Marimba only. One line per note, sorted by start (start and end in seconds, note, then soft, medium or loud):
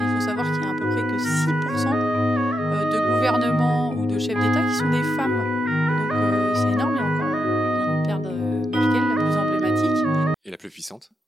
0.00 0.32 B3 medium
0.37 0.57 G#4 medium
0.59 0.79 D#4 medium
0.81 1.01 F#4 medium
1.04 1.43 B3 medium
1.48 1.68 G#4 medium
1.71 1.90 B3 medium
1.93 2.12 G#4 medium
2.15 2.54 B3 medium
2.59 2.78 G#4 medium
2.81 3.00 D#4 medium
3.03 3.23 F#4 medium
3.26 3.65 B3 medium
3.69 3.89 G#4 medium
3.92 4.11 B3 medium
4.13 4.33 G#4 medium
4.36 4.75 B3 medium
4.79 4.99 G#4 medium
5.02 5.21 D#4 medium
5.24 5.43 F#4 medium
5.46 5.84 B3 medium
5.89 6.09 G#4 medium
6.11 6.31 B3 medium
6.33 6.53 G#4 medium
6.56 6.94 B3 medium
6.99 7.19 G#4 medium
7.21 7.40 D#4 medium
7.43 7.62 F#4 medium
7.65 8.04 B3 medium
8.08 8.28 G#4 medium
8.30 8.50 B3 medium
8.52 8.72 G#4 medium
8.74 9.13 B3 medium
9.18 9.37 G#4 medium
9.39 9.59 D#4 medium
9.61 9.81 F#4 medium
9.83 10.23 B3 medium
10.28 10.34 G#4 medium